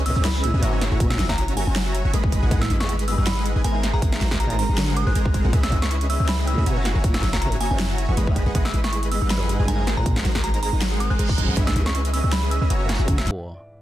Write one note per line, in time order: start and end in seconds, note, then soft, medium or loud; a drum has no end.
0.00 0.14 C#2 loud
0.00 0.14 C#4 medium
0.00 0.14 G#4 medium
0.00 0.14 B4 medium
0.00 0.14 D#5 medium
0.00 0.14 E5 medium
0.00 impact medium
0.06 0.12 B3 medium
0.06 0.12 E6 medium
0.06 open hi-hat loud
0.16 0.52 C#2 medium
0.16 0.51 C#4 medium
0.16 0.22 C#4 loud
0.16 0.51 G#4 medium
0.16 0.51 B4 medium
0.16 0.51 D#5 medium
0.16 0.51 E5 medium
0.16 0.22 E6 medium
0.25 0.31 E4 loud
0.25 0.42 B5 medium
0.25 snare loud
0.25 closed hi-hat medium
0.35 0.40 G#4 loud
0.43 0.50 E4 medium
0.43 0.61 E6 medium
0.43 closed hi-hat medium
0.54 0.61 C#2 loud
0.54 0.60 C#4 loud
0.54 0.59 C#4 medium
0.54 0.60 G#4 medium
0.54 0.60 B4 medium
0.54 0.60 D#5 medium
0.54 0.60 E5 loud
0.62 0.90 F#1 loud
0.62 0.69 B3 loud
0.62 0.89 F#4 medium
0.62 0.89 C#5 medium
0.62 0.89 E5 medium
0.62 0.89 G#5 medium
0.62 0.89 A#5 loud
0.62 closed hi-hat medium
0.73 0.76 C#4 loud
0.81 0.88 E4 medium
0.81 snare medium
0.81 closed hi-hat medium
0.91 0.98 F#1 loud
0.91 0.97 F#4 loud
0.91 0.98 F#4 medium
0.91 0.98 C#5 medium
0.91 0.98 E5 medium
0.91 0.98 G#5 medium
0.91 0.98 A#5 medium
1.00 1.17 F#1 loud
1.00 1.07 A#3 medium
1.00 1.17 F#4 medium
1.00 1.17 C#5 medium
1.00 1.17 E5 medium
1.00 1.17 G#5 medium
1.00 1.17 A#5 medium
1.00 kick loud
1.00 closed hi-hat medium
1.10 1.16 C#4 medium
1.10 1.16 E6 medium
1.10 snare medium
1.19 1.65 F#1 loud
1.19 1.26 E4 loud
1.19 1.65 F#4 medium
1.19 1.65 C#5 medium
1.19 1.65 E5 medium
1.19 1.65 G#5 medium
1.19 1.65 A#5 medium
1.19 1.26 E6 medium
1.19 snare medium
1.19 closed hi-hat medium
1.29 1.35 F#4 medium
1.29 1.35 A#5 medium
1.29 kick medium
1.29 snare medium
1.38 1.44 E4 loud
1.38 1.45 A#5 medium
1.38 closed hi-hat medium
1.48 1.54 C#4 medium
1.48 closed hi-hat medium
1.57 1.63 A#3 medium
1.57 1.63 G#5 medium
1.57 open hi-hat loud
1.67 2.03 F#1 medium
1.67 1.73 C#4 loud
1.67 2.02 F#4 medium
1.67 2.02 C#5 medium
1.67 2.02 E5 medium
1.67 1.73 G#5 medium
1.67 2.02 G#5 medium
1.67 2.02 A#5 medium
1.76 1.82 E4 loud
1.76 snare loud
1.76 closed hi-hat medium
1.86 1.91 F#4 loud
1.95 2.01 E4 medium
1.95 closed hi-hat medium
2.05 2.12 F#1 loud
2.05 2.10 C#4 medium
2.05 2.11 F#4 medium
2.05 2.11 C#5 medium
2.05 2.11 E5 medium
2.05 2.11 G#5 medium
2.05 2.11 C#6 loud
2.14 2.41 G#1 loud
2.14 2.40 G#3 loud
2.14 2.20 A#3 loud
2.14 2.40 G#4 medium
2.14 2.40 B4 medium
2.14 2.40 D#5 medium
2.14 2.40 B5 loud
2.14 closed hi-hat medium
2.24 2.27 C#4 loud
2.24 kick loud
2.32 2.39 E4 medium
2.32 kick medium
2.32 closed hi-hat medium
2.43 2.49 G#1 loud
2.43 2.49 G#3 medium
2.43 2.48 G#4 loud
2.43 2.49 G#4 medium
2.43 2.49 B4 medium
2.43 2.49 D#5 medium
2.43 2.49 F#5 medium
2.51 2.68 G#1 medium
2.51 2.68 G#3 medium
2.51 2.58 B3 medium
2.51 2.68 G#4 medium
2.51 2.68 B4 medium
2.51 2.68 D#5 medium
2.51 2.68 F#5 medium
2.51 kick loud
2.51 closed hi-hat medium
2.61 2.67 D#4 medium
2.61 2.78 E6 medium
2.61 snare medium
2.70 3.16 G#1 loud
2.70 3.16 G#3 medium
2.70 2.77 E4 loud
2.70 3.16 G#4 medium
2.70 3.16 B4 medium
2.70 3.16 D#5 medium
2.70 3.16 B5 medium
2.70 closed hi-hat medium
2.80 2.86 G#4 medium
2.80 2.86 C#6 medium
2.80 snare medium
2.89 2.95 E4 loud
2.89 2.95 C#6 medium
2.89 closed hi-hat medium
2.99 3.05 D#4 medium
2.99 closed hi-hat medium
3.08 3.14 B3 medium
3.08 3.14 E6 medium
3.08 open hi-hat medium
3.18 3.54 G#1 medium
3.18 3.53 G#3 medium
3.18 3.23 D#4 loud
3.18 3.53 G#4 medium
3.18 3.53 B4 medium
3.18 3.53 D#5 medium
3.18 3.53 F#5 medium
3.18 3.24 E6 medium
3.27 3.33 E4 loud
3.27 3.44 B5 medium
3.27 snare loud
3.27 closed hi-hat medium
3.37 3.42 G#4 loud
3.46 3.52 E4 medium
3.46 closed hi-hat medium
3.56 3.63 G#1 loud
3.56 3.62 G#3 medium
3.56 3.61 D#4 medium
3.56 3.62 G#4 medium
3.56 3.62 B4 medium
3.56 3.62 D#5 medium
3.56 3.62 G#5 loud
3.64 3.91 G#1 loud
3.64 3.91 G#3 medium
3.64 3.71 B3 loud
3.64 3.91 G#4 medium
3.64 3.91 A#4 medium
3.64 3.91 C5 medium
3.64 3.81 G#5 medium
3.64 3.91 A#5 loud
3.64 closed hi-hat medium
3.75 3.78 D#4 loud
3.83 3.90 F#4 medium
3.83 snare medium
3.83 closed hi-hat medium
3.93 4.00 G#1 loud
3.93 4.00 G#3 medium
3.93 4.00 G#4 medium
3.93 3.99 G#4 loud
3.93 4.00 A#4 medium
3.93 4.00 C5 medium
3.93 4.00 F#5 medium
3.93 4.10 A#5 medium
4.02 4.19 G#1 loud
4.02 4.19 G#3 medium
4.02 4.09 C4 medium
4.02 4.19 G#4 medium
4.02 4.19 A#4 medium
4.02 4.19 C5 medium
4.02 4.19 F#5 medium
4.02 kick loud
4.02 closed hi-hat medium
4.12 4.18 D#4 medium
4.12 snare medium
4.21 4.67 G#1 loud
4.21 4.67 G#3 medium
4.21 4.27 F#4 loud
4.21 4.67 G#4 medium
4.21 4.67 A#4 medium
4.21 4.67 C5 medium
4.21 4.67 A#5 medium
4.21 snare medium
4.21 closed hi-hat medium
4.31 4.37 G#4 medium
4.31 kick medium
4.31 snare medium
4.40 4.46 F#4 loud
4.40 4.46 A#5 medium
4.40 closed hi-hat medium
4.50 4.56 D#4 medium
4.50 4.56 A#5 medium
4.50 closed hi-hat medium
4.59 4.65 C4 medium
4.59 4.76 A#5 medium
4.59 open hi-hat medium
4.69 5.05 G#1 medium
4.69 5.04 G#3 medium
4.69 4.74 D#4 loud
4.69 5.04 G#4 medium
4.69 5.04 A#4 medium
4.69 5.04 C5 medium
4.69 5.04 F#5 medium
4.78 4.84 F#4 medium
4.78 snare loud
4.78 closed hi-hat medium
4.88 4.93 G#4 loud
4.97 5.06 C5 medium
4.97 5.05 D#6 medium
4.97 closed hi-hat medium
5.07 5.14 G#1 loud
5.07 5.13 G#3 medium
5.07 5.13 G#4 medium
5.07 5.13 A#4 medium
5.07 5.13 C5 medium
5.07 5.10 C5 medium
5.07 5.13 G#5 loud
5.07 5.34 F#6 medium
5.15 5.42 G#1 loud
5.15 5.42 G#3 medium
5.15 5.25 C4 loud
5.15 5.42 G#4 medium
5.15 5.42 A#4 medium
5.15 5.42 C5 medium
5.15 5.42 A#5 loud
5.15 closed hi-hat medium
5.26 5.31 G#4 medium
5.26 kick loud
5.34 5.38 C4 medium
5.34 kick medium
5.34 closed hi-hat medium
5.44 5.51 G#1 loud
5.44 5.51 G#3 medium
5.44 5.50 C4 loud
5.44 5.51 G#4 medium
5.44 5.51 A#4 medium
5.44 5.51 C5 medium
5.44 5.51 F#5 medium
5.53 5.70 C#2 medium
5.53 5.60 B3 medium
5.53 5.70 C#4 medium
5.53 5.70 G#4 medium
5.53 5.70 B4 medium
5.53 5.70 D#5 medium
5.53 5.70 E5 medium
5.53 kick loud
5.53 closed hi-hat medium
5.63 5.69 C#4 medium
5.63 5.80 E6 medium
5.63 snare medium
5.72 6.18 C#2 loud
5.72 6.17 C#4 medium
5.72 5.78 E4 loud
5.72 6.17 G#4 medium
5.72 6.17 B4 medium
5.72 6.17 D#5 medium
5.72 6.17 E5 medium
5.72 closed hi-hat medium
5.82 5.88 G#4 medium
5.82 5.88 C#6 medium
5.82 snare medium
5.91 5.97 E4 loud
5.91 5.97 C#6 medium
5.91 closed hi-hat medium
6.01 6.06 C#4 medium
6.01 closed hi-hat medium
6.10 6.16 B3 medium
6.10 6.16 E6 medium
6.10 open hi-hat medium
6.20 6.56 C#2 medium
6.20 6.25 C#4 loud
6.20 6.55 C#4 medium
6.20 6.55 G#4 medium
6.20 6.55 B4 medium
6.20 6.55 D#5 medium
6.20 6.55 E5 medium
6.20 6.26 E6 medium
6.29 6.35 E4 loud
6.29 6.46 B5 medium
6.29 snare loud
6.29 closed hi-hat medium
6.39 6.44 G#4 loud
6.47 6.54 E4 medium
6.47 6.64 E6 medium
6.47 closed hi-hat medium
6.58 6.65 C#2 loud
6.58 6.63 C#4 medium
6.58 6.64 C#4 medium
6.58 6.64 G#4 medium
6.58 6.64 B4 medium
6.58 6.64 D#5 medium
6.58 6.64 E5 loud
6.66 6.93 F#1 medium
6.66 6.73 B3 loud
6.66 6.93 F#4 loud
6.66 6.93 C#5 medium
6.66 6.93 E5 medium
6.66 6.93 G#5 medium
6.66 6.93 A#5 loud
6.66 closed hi-hat medium
6.76 6.80 C#4 loud
6.85 6.92 E4 medium
6.85 snare medium
6.85 closed hi-hat medium
6.95 7.02 F#1 loud
6.95 7.01 F#4 loud
6.95 7.02 F#4 medium
6.95 7.02 C#5 medium
6.95 7.02 E5 medium
6.95 7.02 G#5 medium
6.95 7.02 A#5 medium
7.04 7.21 F#1 medium
7.04 7.10 A#3 medium
7.04 7.21 F#4 medium
7.04 7.21 C#5 medium
7.04 7.21 E5 medium
7.04 7.21 G#5 medium
7.04 7.21 A#5 medium
7.04 kick loud
7.04 closed hi-hat medium
7.14 7.20 C#4 medium
7.14 7.20 E6 medium
7.14 snare medium
7.23 7.69 F#1 loud
7.23 7.29 E4 loud
7.23 7.68 F#4 medium
7.23 7.68 C#5 medium
7.23 7.68 E5 medium
7.23 7.68 G#5 medium
7.23 7.68 A#5 medium
7.23 7.29 E6 medium
7.23 snare medium
7.23 closed hi-hat medium
7.33 7.39 F#4 medium
7.33 7.39 A#5 medium
7.33 kick medium
7.33 snare medium
7.42 7.48 E4 loud
7.42 7.48 A#5 medium
7.42 closed hi-hat medium
7.52 7.57 C#4 medium
7.52 closed hi-hat medium
7.61 7.67 A#3 medium
7.61 7.67 G#5 medium
7.61 open hi-hat medium
7.71 8.07 F#1 loud
7.71 7.76 C#4 loud
7.71 8.06 F#4 medium
7.71 8.06 C#5 medium
7.71 8.06 E5 medium
7.71 7.76 G#5 medium
7.71 8.06 G#5 medium
7.71 8.06 A#5 medium
7.79 7.86 E4 loud
7.79 snare loud
7.79 closed hi-hat medium
7.90 7.95 F#4 loud
7.98 8.05 E4 medium
7.98 closed hi-hat medium
8.08 8.15 F#1 loud
8.08 8.14 C#4 medium
8.08 8.15 F#4 loud
8.08 8.15 C#5 medium
8.08 8.15 E5 medium
8.08 8.15 G#5 medium
8.08 8.15 C#6 loud
8.17 8.44 G#1 loud
8.17 8.44 G#3 loud
8.17 8.24 A#3 loud
8.17 8.44 G#4 medium
8.17 8.44 B4 medium
8.17 8.44 D#5 medium
8.17 8.44 B5 loud
8.17 closed hi-hat medium
8.27 8.31 C#4 loud
8.27 kick loud
8.36 8.42 E4 medium
8.36 kick medium
8.36 closed hi-hat medium
8.46 8.53 G#1 loud
8.46 8.53 G#3 medium
8.46 8.52 G#4 loud
8.46 8.53 G#4 medium
8.46 8.53 B4 medium
8.46 8.53 D#5 medium
8.46 8.53 F#5 medium
8.55 8.72 G#1 medium
8.55 8.72 G#3 medium
8.55 8.61 B3 medium
8.55 8.72 G#4 medium
8.55 8.72 B4 medium
8.55 8.72 D#5 medium
8.55 8.72 F#5 medium
8.55 kick loud
8.55 closed hi-hat medium
8.65 8.71 D#4 medium
8.65 8.82 E6 loud
8.65 snare medium
8.74 9.20 G#1 loud
8.74 9.19 G#3 medium
8.74 8.80 E4 loud
8.74 9.19 G#4 medium
8.74 9.19 B4 medium
8.74 9.19 D#5 medium
8.74 9.19 B5 medium
8.74 closed hi-hat medium
8.84 8.89 G#4 medium
8.84 8.90 C#6 medium
8.84 snare medium
8.93 8.99 E4 loud
8.93 8.99 C#6 medium
8.93 closed hi-hat medium
9.03 9.08 D#4 medium
9.03 closed hi-hat medium
9.12 9.18 B3 medium
9.12 9.18 E6 medium
9.12 open hi-hat loud
9.22 9.57 G#1 loud
9.22 9.57 G#3 medium
9.22 9.27 D#4 loud
9.22 9.57 G#4 medium
9.22 9.57 B4 medium
9.22 9.57 D#5 medium
9.22 9.57 F#5 medium
9.22 9.27 E6 medium
9.30 9.37 E4 loud
9.30 9.47 B5 medium
9.30 snare loud
9.30 closed hi-hat medium
9.41 9.46 G#4 loud
9.49 9.56 E4 medium
9.49 closed hi-hat medium
9.59 9.66 G#1 loud
9.59 9.66 G#3 loud
9.59 9.65 D#4 medium
9.59 9.66 G#4 medium
9.59 9.66 B4 medium
9.59 9.66 D#5 medium
9.59 9.66 G#5 loud
9.68 9.95 G#1 medium
9.68 9.95 G#3 loud
9.68 9.75 B3 loud
9.68 9.95 G#4 medium
9.68 9.95 A#4 medium
9.68 9.95 C5 medium
9.68 9.85 G#5 loud
9.68 9.95 A#5 loud
9.68 closed hi-hat medium
9.78 9.82 D#4 loud
9.87 9.94 F#4 medium
9.87 snare medium
9.87 closed hi-hat medium
9.97 10.04 G#1 loud
9.97 10.04 G#3 medium
9.97 10.03 G#4 loud
9.97 10.04 G#4 medium
9.97 10.04 A#4 medium
9.97 10.04 C5 medium
9.97 10.04 F#5 medium
9.97 10.14 A#5 medium
10.06 10.23 G#1 medium
10.06 10.23 G#3 medium
10.06 10.12 C4 medium
10.06 10.23 G#4 medium
10.06 10.23 A#4 medium
10.06 10.23 C5 medium
10.06 10.23 F#5 medium
10.06 kick loud
10.06 closed hi-hat medium
10.16 10.22 D#4 medium
10.16 snare medium
10.25 10.71 G#1 loud
10.25 10.70 G#3 medium
10.25 10.31 F#4 loud
10.25 10.70 G#4 medium
10.25 10.70 A#4 medium
10.25 10.70 C5 medium
10.25 10.70 A#5 medium
10.25 snare medium
10.25 closed hi-hat medium
10.35 10.40 G#4 medium
10.35 kick medium
10.35 snare medium
10.44 10.50 F#4 loud
10.44 10.50 A#5 medium
10.44 closed hi-hat medium
10.54 10.59 D#4 medium
10.54 10.59 A#5 medium
10.54 closed hi-hat medium
10.63 10.69 C4 medium
10.63 10.80 A#5 medium
10.63 open hi-hat loud
10.73 11.08 G#1 medium
10.73 11.08 G#3 medium
10.73 10.78 D#4 loud
10.73 11.08 G#4 medium
10.73 11.08 A#4 medium
10.73 11.08 C5 medium
10.73 11.08 F#5 medium
10.81 10.88 F#4 loud
10.81 snare loud
10.81 closed hi-hat medium
10.81 reverse cymbal medium
10.92 10.97 G#4 loud
11.00 11.07 C4 loud
11.00 11.08 D#6 medium
11.00 closed hi-hat medium
11.10 11.17 G#1 loud
11.10 11.17 G#3 loud
11.10 11.14 C4 medium
11.10 11.17 G#4 medium
11.10 11.17 A#4 medium
11.10 11.17 C5 medium
11.10 11.17 G#5 loud
11.10 11.38 F#6 medium
11.19 11.46 G#1 loud
11.19 11.46 G#3 loud
11.19 11.29 G#4 loud
11.19 11.46 G#4 medium
11.19 11.46 A#4 medium
11.19 11.46 C5 medium
11.19 11.46 A#5 loud
11.19 closed hi-hat medium
11.29 11.33 D#4 medium
11.29 kick loud
11.38 11.44 D#5 medium
11.38 kick medium
11.38 closed hi-hat medium
11.48 11.58 G#1 loud
11.48 11.55 G#3 medium
11.48 11.54 C4 medium
11.48 11.55 G#4 medium
11.48 11.55 A#4 medium
11.48 11.55 C5 medium
11.48 11.55 F#5 medium
11.57 11.74 C#2 medium
11.57 11.63 B3 medium
11.57 11.74 C#4 medium
11.57 11.74 G#4 medium
11.57 11.74 B4 medium
11.57 11.74 D#5 medium
11.57 11.74 E5 medium
11.57 kick loud
11.57 closed hi-hat medium
11.67 11.73 C#4 medium
11.67 11.84 E6 medium
11.67 snare medium
11.76 12.22 C#2 loud
11.76 12.21 C#4 medium
11.76 11.82 E4 loud
11.76 12.21 G#4 medium
11.76 12.21 B4 medium
11.76 12.21 D#5 medium
11.76 12.21 E5 medium
11.76 closed hi-hat medium
11.86 11.91 G#4 medium
11.86 11.91 C#6 medium
11.86 snare medium
11.94 12.01 E4 loud
11.94 12.01 C#6 medium
11.94 closed hi-hat medium
12.05 12.10 C#4 medium
12.05 closed hi-hat medium
12.13 12.20 B3 medium
12.13 12.20 E6 medium
12.13 open hi-hat loud
12.24 12.59 C#2 medium
12.24 12.59 C#4 medium
12.24 12.29 C#4 loud
12.24 12.59 G#4 medium
12.24 12.59 B4 medium
12.24 12.59 D#5 medium
12.24 12.59 E5 medium
12.24 12.29 E6 medium
12.32 12.39 E4 loud
12.32 12.49 B5 loud
12.32 snare loud
12.32 closed hi-hat medium
12.43 12.48 G#4 loud
12.51 12.58 E4 medium
12.51 12.68 E6 medium
12.51 closed hi-hat medium
12.61 12.68 C#2 loud
12.61 12.68 C#4 medium
12.61 12.67 C#4 medium
12.61 12.68 G#4 medium
12.61 12.68 B4 medium
12.61 12.68 D#5 medium
12.61 12.68 E5 loud
12.70 12.97 F#1 loud
12.70 12.77 B3 loud
12.70 12.97 F#4 loud
12.70 12.97 C#5 medium
12.70 12.97 E5 medium
12.70 12.97 G#5 medium
12.70 12.97 A#5 loud
12.70 closed hi-hat medium
12.80 12.84 C#4 loud
12.89 12.95 E4 medium
12.89 snare medium
12.89 closed hi-hat medium
12.99 13.06 F#1 loud
12.99 13.06 F#4 medium
12.99 13.05 F#4 loud
12.99 13.06 C#5 medium
12.99 13.06 E5 medium
12.99 13.06 G#5 medium
12.99 13.06 A#5 medium
13.08 13.25 F#1 loud
13.08 13.14 A#3 medium
13.08 13.25 F#4 medium
13.08 13.25 C#5 medium
13.08 13.25 E5 medium
13.08 13.25 G#5 medium
13.08 13.25 A#5 medium
13.08 kick loud
13.08 closed hi-hat medium
13.18 13.24 C#4 medium
13.18 13.24 E6 medium
13.18 snare medium
13.27 13.31 F#1 loud
13.27 13.31 E4 loud
13.27 13.31 F#4 medium
13.27 13.31 C#5 medium
13.27 13.31 E5 medium
13.27 13.31 G#5 medium
13.27 13.31 A#5 medium
13.27 13.31 E6 medium
13.27 snare medium
13.27 closed hi-hat medium